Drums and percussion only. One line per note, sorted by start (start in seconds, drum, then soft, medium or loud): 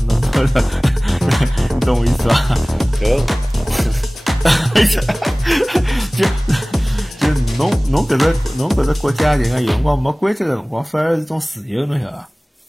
0.10 closed hi-hat medium
0.10 mid tom loud
0.10 open hi-hat loud
0.22 cross-stick medium
0.22 snare soft
0.22 shaker soft
0.34 kick loud
0.34 snare loud
0.34 clap loud
0.34 closed hi-hat medium
0.34 shaker medium
0.47 mid tom loud
0.47 open hi-hat medium
0.47 shaker soft
0.59 cross-stick medium
0.59 closed hi-hat medium
0.59 open hi-hat loud
0.72 shaker soft
0.84 kick loud
0.84 closed hi-hat medium
0.84 mid tom medium
0.84 shaker medium
0.96 cross-stick medium
0.96 shaker soft
1.08 closed hi-hat medium
1.08 open hi-hat loud
1.08 shaker soft
1.21 snare medium
1.21 mid tom medium
1.21 shaker soft
1.32 kick loud
1.32 cross-stick medium
1.32 snare loud
1.32 clap loud
1.32 closed hi-hat medium
1.32 shaker medium
1.45 snare soft
1.45 shaker medium
1.57 snare soft
1.57 closed hi-hat medium
1.57 mid tom medium
1.57 open hi-hat loud
1.57 shaker soft
1.70 cross-stick medium
1.70 shaker soft
1.81 kick loud
1.81 cross-stick medium
1.81 closed hi-hat medium
1.81 ride medium
1.81 shaker medium
1.95 snare soft
1.95 shaker soft
2.06 closed hi-hat medium
2.06 mid tom medium
2.06 open hi-hat loud
2.19 cross-stick medium
2.19 snare medium
2.19 shaker soft
2.31 kick loud
2.31 snare loud
2.31 clap loud
2.31 closed hi-hat medium
2.31 ride medium
2.31 shaker medium
2.44 snare medium
2.44 mid tom medium
2.44 shaker soft
2.56 cross-stick medium
2.56 closed hi-hat medium
2.56 open hi-hat loud
2.69 shaker soft
2.80 kick loud
2.80 closed hi-hat medium
2.80 mid tom loud
2.80 ride medium
2.80 shaker medium
2.93 cross-stick medium
2.93 snare medium
2.93 shaker soft
3.05 closed hi-hat medium
3.05 open hi-hat loud
3.05 shaker soft
3.18 snare medium
3.18 mid tom medium
3.18 shaker soft
3.29 kick loud
3.29 cross-stick medium
3.29 snare loud
3.29 clap loud
3.29 closed hi-hat medium
3.29 ride medium
3.29 shaker medium
3.42 snare soft
3.42 shaker soft
3.54 closed hi-hat medium
3.54 mid tom loud
3.54 open hi-hat loud
3.54 shaker soft
3.67 cross-stick medium
3.67 shaker soft
3.79 kick loud
3.79 closed hi-hat loud
3.79 ride medium
3.79 shaker medium
3.91 closed hi-hat soft
3.91 mid tom loud
3.91 shaker soft
4.03 cross-stick medium
4.03 closed hi-hat medium
4.03 open hi-hat loud
4.15 snare soft
4.15 shaker soft
4.28 kick loud
4.28 snare loud
4.28 clap loud
4.28 closed hi-hat medium
4.28 mid tom loud
4.28 ride medium
4.28 shaker medium
4.41 cross-stick medium
4.41 open hi-hat medium
4.41 shaker soft
4.52 closed hi-hat medium
4.52 open hi-hat loud
4.65 mid tom loud
4.65 shaker soft
4.76 kick loud
4.76 cross-stick medium
4.76 closed hi-hat medium
4.76 ride medium
4.76 shaker medium
4.90 shaker soft
5.02 closed hi-hat medium
5.02 mid tom medium
5.02 open hi-hat loud
5.02 shaker soft
5.14 cross-stick medium
5.14 snare medium
5.14 shaker soft
5.26 kick loud
5.26 snare loud
5.26 clap loud
5.26 closed hi-hat medium
5.26 ride medium
5.26 shaker medium
5.39 snare soft
5.39 mid tom loud
5.39 shaker soft
5.51 cross-stick medium
5.51 snare medium
5.51 closed hi-hat medium
5.51 open hi-hat loud
5.51 shaker soft
5.64 shaker soft
5.75 kick loud
5.75 closed hi-hat medium
5.75 mid tom medium
5.75 ride medium
5.75 shaker medium
5.88 cross-stick medium
5.88 snare medium
5.88 shaker soft
6.00 closed hi-hat medium
6.00 open hi-hat loud
6.13 snare medium
6.13 mid tom loud
6.13 shaker soft
6.24 kick loud
6.24 cross-stick medium
6.24 snare loud
6.24 clap loud
6.24 closed hi-hat medium
6.24 ride medium
6.24 shaker medium
6.37 snare medium
6.37 shaker soft
6.49 closed hi-hat medium
6.49 mid tom loud
6.49 open hi-hat loud
6.62 cross-stick medium
6.62 shaker soft
6.74 kick loud
6.74 closed hi-hat medium
6.74 ride medium
6.74 shaker medium
6.86 snare medium
6.86 mid tom loud
6.86 shaker soft
6.98 cross-stick soft
6.98 open hi-hat loud
6.98 shaker soft
7.11 shaker soft
7.22 kick loud
7.22 snare loud
7.22 clap loud
7.22 closed hi-hat medium
7.22 mid tom medium
7.22 open hi-hat medium
7.22 ride medium
7.22 shaker medium
7.36 cross-stick medium
7.36 snare soft
7.36 shaker medium
7.47 snare medium
7.47 closed hi-hat medium
7.47 open hi-hat loud
7.47 shaker soft
7.53 snare medium
7.53 closed hi-hat medium
7.60 snare medium
7.60 closed hi-hat medium
7.60 mid tom medium
7.60 shaker soft
7.66 snare medium
7.66 closed hi-hat medium
7.72 kick loud
7.72 cross-stick soft
7.72 ride medium
7.72 shaker medium
7.85 shaker soft
7.97 mid tom medium
7.97 open hi-hat loud
7.97 shaker soft
8.09 cross-stick medium
8.09 shaker soft
8.21 kick loud
8.21 clap loud
8.21 ride medium
8.21 shaker medium
8.34 mid tom medium
8.34 open hi-hat medium
8.34 shaker soft
8.46 cross-stick medium
8.46 open hi-hat loud
8.59 shaker soft
8.70 kick loud
8.70 mid tom medium
8.70 ride medium
8.70 shaker medium
8.83 cross-stick medium
8.83 shaker soft
8.95 open hi-hat loud
8.95 shaker soft
9.08 mid tom medium
9.08 shaker soft
9.20 kick loud
9.20 cross-stick medium
9.20 clap loud
9.20 ride medium
9.20 shaker medium
9.33 shaker medium
9.44 mid tom medium
9.44 open hi-hat loud
9.44 shaker soft
9.57 cross-stick soft
9.57 shaker soft
9.69 kick loud
9.69 snare loud
9.69 clap medium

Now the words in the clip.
侬侬，你懂我意思伐？搿我勿懂。就就侬侬搿只侬搿只国家就讲有辰光没规则个辰光，反而是种自由，侬晓得伐？